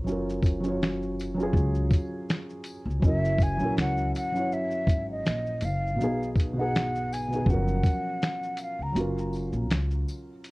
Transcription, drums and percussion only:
0.07 shaker medium
0.29 shaker soft
0.43 kick medium
0.43 closed hi-hat medium
0.43 tambourine soft
0.43 shaker soft
0.64 shaker medium
0.82 finger snap medium
0.82 snare loud
0.82 shaker medium
1.02 shaker soft
1.19 closed hi-hat medium
1.19 tambourine medium
1.19 shaker soft
1.40 shaker soft
1.53 kick medium
1.53 shaker medium
1.75 shaker soft
1.91 kick loud
1.91 closed hi-hat medium
1.91 tambourine soft
1.91 shaker medium
2.29 finger snap medium
2.29 snare loud
2.29 shaker medium
2.50 shaker soft
2.64 closed hi-hat medium
2.64 tambourine medium
2.64 shaker medium
2.90 shaker soft
3.02 kick loud
3.02 shaker medium
3.25 shaker medium
3.39 kick medium
3.39 closed hi-hat medium
3.39 tambourine soft
3.39 shaker soft
3.60 shaker medium
3.78 finger snap medium
3.78 snare loud
3.78 shaker medium
3.98 shaker soft
4.15 closed hi-hat medium
4.15 tambourine medium
4.15 shaker soft
4.36 shaker soft
4.52 shaker medium
4.71 shaker soft
4.87 kick loud
4.87 closed hi-hat medium
4.87 tambourine soft
4.87 shaker medium
5.26 finger snap medium
5.26 snare loud
5.26 shaker medium
5.46 shaker soft
5.61 closed hi-hat medium
5.61 tambourine medium
5.61 shaker soft
5.87 shaker soft
6.01 shaker medium
6.23 shaker soft
6.36 kick medium
6.36 tambourine soft
6.40 closed hi-hat medium
6.40 shaker soft
6.75 finger snap medium
6.75 snare loud
6.75 shaker medium
6.95 shaker soft
7.12 closed hi-hat medium
7.12 tambourine medium
7.12 shaker soft
7.32 shaker medium
7.46 kick medium
7.46 shaker medium
7.68 shaker soft
7.84 kick loud
7.84 closed hi-hat medium
7.84 tambourine soft
7.84 shaker soft
8.22 finger snap medium
8.22 snare loud
8.22 shaker medium
8.43 shaker soft
8.57 closed hi-hat medium
8.57 tambourine medium
8.57 shaker soft
8.96 closed hi-hat medium
8.96 shaker medium
9.18 shaker medium
9.33 tambourine soft
9.33 shaker medium
9.53 shaker soft
9.71 finger snap medium
9.71 snare loud
9.71 closed hi-hat medium
9.71 shaker medium
9.91 shaker soft
10.09 tambourine medium
10.09 shaker soft
10.44 closed hi-hat soft
10.44 shaker medium

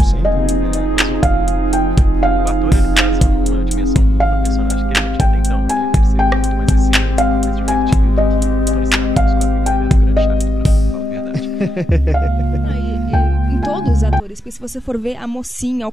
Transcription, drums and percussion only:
0.49 closed hi-hat medium
0.73 closed hi-hat medium
0.98 clap loud
0.98 closed hi-hat medium
1.23 kick loud
1.23 closed hi-hat medium
1.48 closed hi-hat medium
1.73 closed hi-hat medium
1.98 kick loud
1.98 closed hi-hat medium
2.47 closed hi-hat medium
2.72 kick medium
2.72 open hi-hat medium
2.97 clap loud
2.97 closed hi-hat medium
3.21 kick loud
3.21 closed hi-hat medium
3.46 closed hi-hat medium
3.71 closed hi-hat medium
3.96 kick loud
3.96 closed hi-hat medium
4.45 closed hi-hat medium
4.70 closed hi-hat medium
4.95 clap loud
4.95 closed hi-hat medium
5.20 kick loud
5.20 closed hi-hat medium
5.45 closed hi-hat medium
5.69 closed hi-hat medium
5.94 kick loud
5.94 closed hi-hat medium
6.32 cross-stick loud
6.44 closed hi-hat medium
6.68 kick medium
6.68 closed hi-hat medium
6.93 clap loud
6.93 closed hi-hat medium
7.18 closed hi-hat medium
7.43 closed hi-hat medium
7.68 closed hi-hat medium
7.92 kick loud
7.92 closed hi-hat medium
8.42 closed hi-hat medium
8.67 closed hi-hat medium
8.92 clap loud
8.92 closed hi-hat medium
9.16 kick loud
9.16 closed hi-hat medium
9.41 closed hi-hat medium
9.66 closed hi-hat medium
9.91 kick loud
9.91 closed hi-hat medium
10.40 closed hi-hat medium
10.65 kick medium
10.65 open hi-hat medium

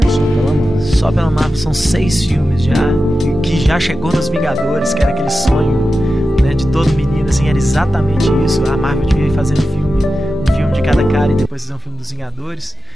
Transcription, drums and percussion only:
0.02 kick loud
0.02 crash medium
0.47 closed hi-hat medium
0.93 kick medium
0.93 closed hi-hat soft
1.38 snare loud
1.38 closed hi-hat medium
1.83 closed hi-hat medium
2.28 closed hi-hat soft
2.75 closed hi-hat medium
3.20 closed hi-hat medium
3.66 kick medium
3.66 closed hi-hat soft
4.11 snare loud
4.11 closed hi-hat medium
4.55 closed hi-hat soft
5.00 kick medium
5.00 closed hi-hat soft
5.47 kick loud
5.47 closed hi-hat medium
5.93 closed hi-hat medium
6.38 kick medium
6.38 closed hi-hat soft
6.83 snare loud
6.83 closed hi-hat medium
7.28 closed hi-hat soft
7.73 closed hi-hat soft
8.20 closed hi-hat medium
8.65 closed hi-hat medium
9.11 kick loud
9.11 closed hi-hat soft
9.56 snare loud
9.56 closed hi-hat medium
10.00 closed hi-hat soft
10.46 kick medium
10.46 closed hi-hat medium
10.93 kick loud
10.93 closed hi-hat medium
11.39 closed hi-hat medium

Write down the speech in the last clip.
Só pela Marvel. Só pela Marvel são seis filmes já, e que já chegou nos Vingadores, que era aquele sonho né, de todo menino, assim, era exatamente isso. A Marvel devia ir fazendo filme, um filme de cada cara e depois fazer um filme dos Vingadores,